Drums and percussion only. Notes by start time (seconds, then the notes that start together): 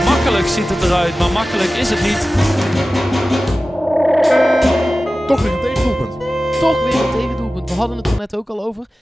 0.06 snare, closed hi-hat
0.44 closed hi-hat
0.82 kick, closed hi-hat
1.20 kick, closed hi-hat
1.59 closed hi-hat
1.96 closed hi-hat
2.36 snare
2.55 snare
2.74 snare
2.93 snare
3.11 snare
3.31 snare
3.47 kick, closed hi-hat
4.24 closed hi-hat
4.61 snare, closed hi-hat
5.38 kick, closed hi-hat
5.76 kick, closed hi-hat
6.53 closed hi-hat
6.91 snare, closed hi-hat
7.67 closed hi-hat
8.05 kick, closed hi-hat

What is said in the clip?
Makkelijk ziet het eruit, maar makkelijk is het niet. Toch weer een tegendoelpunt. Toch weer een tegendoelpunt. We hadden het er net ook al over.